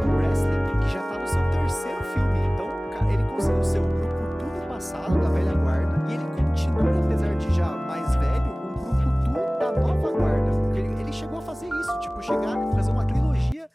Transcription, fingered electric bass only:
0.05 F#1
0.73 G#1
1.32 F1
2.00 muted fingered electric bass stroke
2.16 F#1
3.01 G#1
3.43 E1
5.12 D#2
5.54 D#2
5.96 D#3
6.39 D#2
6.81 D2
7.49 E2
8.07 B1
8.76 muted fingered electric bass stroke
8.92 C2
9.77 D2
10.19 G1
12.73 G1
13.15 B1

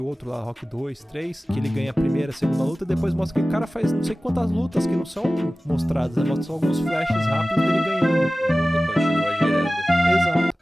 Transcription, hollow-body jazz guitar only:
1.49 A2
1.97 E3 A3 C4 E4
2.43 E3 A3 C4 E4
2.90 E2
3.36 E3 G#3 B3 D4
3.83 E3 G#3 B3 D4
4.29 F2
4.76 F3 A3 C4 E4
5.24 F3 A3 C4 E4
5.70 E2
6.17 E3 G#3 B3 D4
6.62 E3 G#3 B3 D4
7.10 A2
7.57 E3 A3 C4 E4
8.02 E3 A3 C4 E4
8.49 E2
8.96 E3 G#3 B3 D4
9.41 E3 G#3 B3 D4
9.89 F2
10.35 F3 A3 C4 E4

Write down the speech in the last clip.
outro lá, Rock 2, 3, que ele ganha a primeira, a segunda luta, depois mostra que o cara faz não sei quantas lutas que não são mostradas, né? Mostra só alguns flashes rápidos dele ganhando. O mundo continua girando. Exato.